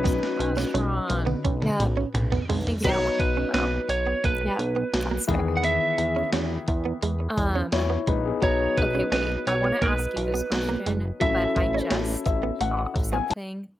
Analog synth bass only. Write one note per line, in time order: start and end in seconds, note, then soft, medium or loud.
0.00 0.20 B1 loud
0.40 0.65 B1 loud
0.75 1.00 B1 loud
1.10 1.35 B1 loud
1.45 1.70 B1 loud
1.79 2.05 B1 medium
2.14 2.39 B1 loud
2.49 2.74 B1 loud
2.84 3.09 B1 loud
3.19 3.44 B1 medium
3.54 3.79 B1 loud
3.89 4.14 B1 loud
4.24 4.49 B1 loud
4.59 4.84 B1 loud
4.93 5.19 B1 loud
5.28 5.79 E2 medium
5.98 6.23 E2 loud
6.33 6.58 E2 medium
6.68 6.93 E2 medium
7.03 7.28 E2 loud
7.37 7.63 E2 medium
7.72 7.98 E2 loud
8.07 8.32 A#1 medium
8.42 8.67 B1 loud
8.77 9.02 B1 medium
9.12 9.37 B1 loud
9.47 9.72 B1 loud
9.82 10.07 B1 loud
10.16 10.42 B1 loud
10.51 10.76 B1 medium
10.86 11.11 F#1 medium
11.21 11.46 A1 loud
11.56 11.81 A1 loud
11.91 12.16 A1 loud
12.26 12.51 A1 loud
12.61 12.86 A1 loud
12.95 13.21 A1 medium
13.30 13.34 A1 medium